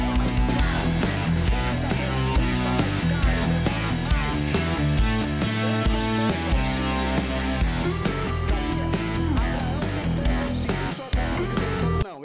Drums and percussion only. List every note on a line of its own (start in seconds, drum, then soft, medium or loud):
0.16 kick medium
0.26 snare medium
0.37 kick medium
0.48 snare medium
0.59 kick loud
0.59 crash loud
0.59 crash medium
0.81 crash medium
1.03 snare loud
1.03 crash medium
1.25 crash medium
1.36 snare soft
1.48 kick loud
1.48 crash medium
1.70 crash medium
1.91 snare loud
1.91 crash medium
2.13 crash medium
2.35 kick loud
2.35 crash medium
2.58 crash medium
2.79 snare loud
2.79 crash medium
3.01 crash medium
3.22 kick loud
3.22 crash medium
3.44 crash medium
3.66 snare loud
3.66 crash medium
3.89 crash medium
4.11 kick loud
4.11 crash medium
4.33 crash medium
4.54 snare loud
4.54 crash medium
4.77 crash medium
4.98 kick loud
4.98 crash medium
5.20 crash medium
5.42 snare loud
5.42 crash medium
5.64 crash medium
5.85 kick loud
5.85 crash medium
6.08 crash medium
6.29 snare loud
6.29 crash medium
6.52 kick loud
6.52 crash medium
6.73 crash medium
6.95 crash medium
7.18 snare loud
7.18 crash medium
7.40 crash medium
7.61 kick loud
7.61 crash loud
7.84 ride medium
8.05 snare loud
8.05 ride medium
8.28 ride medium
8.49 kick loud
8.49 ride medium
8.72 ride medium
8.94 snare loud
8.94 ride loud
9.15 ride medium
9.37 kick loud
9.37 ride loud
9.60 ride medium
9.82 snare loud
9.82 ride loud
10.04 ride medium
10.25 kick loud
10.25 ride medium
10.47 ride medium
10.69 snare loud
10.69 ride medium
10.80 snare soft
10.91 ride medium
11.13 kick loud
11.13 ride loud
11.36 ride medium
11.57 snare loud
11.57 ride medium
11.79 ride medium